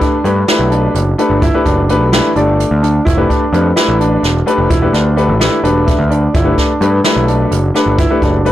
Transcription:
Already playing: grand piano A3 D4 G4 B4
0.01 grand piano D4, kick, closed hi-hat
0.24 picked electric bass G2, grand piano A3 D4 G4 B4, closed hi-hat
0.48 grand piano A3 D4 E4 G4 B4, snare, closed hi-hat
0.59 picked electric bass B1
0.71 grand piano D4, closed hi-hat
0.95 picked electric bass F#1, closed hi-hat
1.18 grand piano A3 D4 G4 B4, closed hi-hat
1.30 picked electric bass G1
1.42 grand piano E4, kick, closed hi-hat
1.54 grand piano A3 D4 G4 B4
1.65 picked electric bass F#1, grand piano D4, kick, closed hi-hat
1.89 grand piano A3 D4 G4 B4, closed hi-hat
2.01 picked electric bass B1
2.12 grand piano A3 D4 E4 G4 B4, snare, closed hi-hat
2.36 picked electric bass G1, grand piano A3 D4 G4 D5, closed hi-hat
2.60 closed hi-hat
2.71 picked electric bass D2
2.82 grand piano D4, closed hi-hat
3.05 picked electric bass F1, grand piano E4, kick, closed hi-hat
3.17 grand piano A3 D4 G4 B4
3.29 grand piano D4, kick, closed hi-hat
3.53 picked electric bass F2, grand piano A3 D4 G4 B4, closed hi-hat
3.76 grand piano A3 D4 E4 G4 B4, snare, closed hi-hat
3.89 picked electric bass A1
4.00 grand piano D4, closed hi-hat
4.23 picked electric bass E1, snare, closed hi-hat
4.46 grand piano A3 D4 G4 B4, closed hi-hat
4.58 picked electric bass F1
4.70 picked electric bass E1, grand piano E4, kick, closed hi-hat
4.82 grand piano A3 D4 G4 B4
4.93 picked electric bass D2, grand piano D4, snare, closed hi-hat
5.16 grand piano A3 D4 G4 B4, closed hi-hat
5.29 picked electric bass A1
5.39 grand piano A3 D4 E4 G4 B4, snare, closed hi-hat
5.63 picked electric bass E1, grand piano A3 D4 G4 B4, closed hi-hat
5.86 grand piano E5, kick, closed hi-hat
5.99 picked electric bass D2
6.10 grand piano D4 D5, closed hi-hat
6.34 picked electric bass G1, grand piano E4, kick, closed hi-hat
6.44 grand piano A3 D4 G4 B4
6.58 grand piano D4, kick, snare, closed hi-hat
6.80 picked electric bass G2, grand piano A3 D4 G4 B4, closed hi-hat
7.04 grand piano A3 D4 E4 G4 B4, snare, closed hi-hat
7.17 picked electric bass B1
7.28 grand piano D4, closed hi-hat
7.52 picked electric bass F#1, closed hi-hat
7.74 grand piano A3 D4 G4 B4, snare, closed hi-hat
7.86 picked electric bass G1
7.98 grand piano E4, kick, closed hi-hat
8.10 grand piano A3 D4 G4 B4
8.22 picked electric bass F#1, grand piano D4, kick, closed hi-hat
8.45 grand piano A3 D4 G4 B4, closed hi-hat

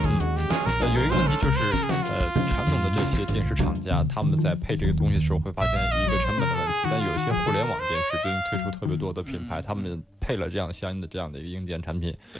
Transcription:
Already playing: fingered electric bass D#2
0.03 clean electric guitar D#3, trumpet G#4, kick, closed hi-hat
0.18 fingered electric bass D#2, tine electric piano D#3 G#3 C#4 G#4, trumpet F#4, closed hi-hat, high conga
0.36 trumpet G4, snare, closed hi-hat
0.49 clean electric guitar F#3 G#3 C#4 F4, trumpet G#4, muted fingered electric bass stroke, snare, closed hi-hat, high conga
0.66 fingered electric bass A#1, trumpet A#4, snare, closed hi-hat
0.80 tine electric piano D#3 G#3 C#4 F4, trumpet G#4, closed hi-hat, high conga
0.97 trumpet A#4, closed hi-hat
1.10 clean electric guitar F#3 G#3 C#4 F4, trumpet C5, closed hi-hat, high conga, low conga
1.27 clean electric guitar G#3 C#4 F4, trumpet A4
1.42 fingered electric bass C#2, clean electric guitar C3, trumpet A#4, kick, closed hi-hat
1.56 trumpet C5, snare, closed hi-hat
1.72 clean electric guitar C#3, fingered electric bass C#3, trumpet A#4, kick, snare, closed hi-hat
1.83 trumpet G#4
1.89 clean electric guitar F3, trumpet F#4, snare, closed hi-hat, high conga
2.03 trumpet F4, closed hi-hat
2.21 kick, closed hi-hat
2.36 fingered electric bass C#3, clean electric guitar F3, open hi-hat, high conga, low conga
2.51 kick, closed hi-hat
2.67 fingered electric bass F2, snare, closed hi-hat, high conga
2.82 closed hi-hat
2.97 fingered electric bass C#3, snare, closed hi-hat, high conga
3.13 kick, snare, closed hi-hat
3.28 fingered electric bass G#1, closed hi-hat, high conga
3.43 fingered electric bass C#2, closed hi-hat
3.59 clean electric guitar F#3, kick, closed hi-hat, low conga
3.75 closed hi-hat
3.91 fingered electric bass D#2, clean electric guitar C3
4.22 clean electric guitar C#3, fingered electric bass D#3
4.39 clean electric guitar F3
4.70 clean electric guitar D#3
4.83 fingered electric bass D#2, clean electric guitar F#3
5.00 clean electric guitar D#3
5.15 fingered electric bass D#2
5.46 muted fingered electric bass stroke
5.61 fingered electric bass A#1, trumpet E5
5.76 trumpet F5
5.92 trumpet D#5
6.07 clean electric guitar F#3, trumpet C#5
6.24 trumpet C5
6.38 clean electric guitar C3, trumpet A#4
6.54 trumpet A4
6.67 trumpet G#4, muted clean electric guitar stroke
6.85 clean electric guitar D#3, trumpet F#4
7.00 trumpet F4
7.16 clean electric guitar D#3, trumpet F#4
7.31 clean electric guitar F3, trumpet G#4
7.46 clean electric guitar D#3, trumpet A4
7.63 trumpet A#4
7.80 trumpet C5
7.94 trumpet C#5
8.11 trumpet D#5
8.24 trumpet F5
8.54 clean electric guitar F#3
8.85 clean electric guitar D#3

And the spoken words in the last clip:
嗯，呃，有一个问题就是，呃，传统的这些电视厂家他们在配这个东西的时候会发现一个成本的问题，但有些互联网电视最近推出特别多的品牌，他们配了。这样相应的这样的一个硬件产品，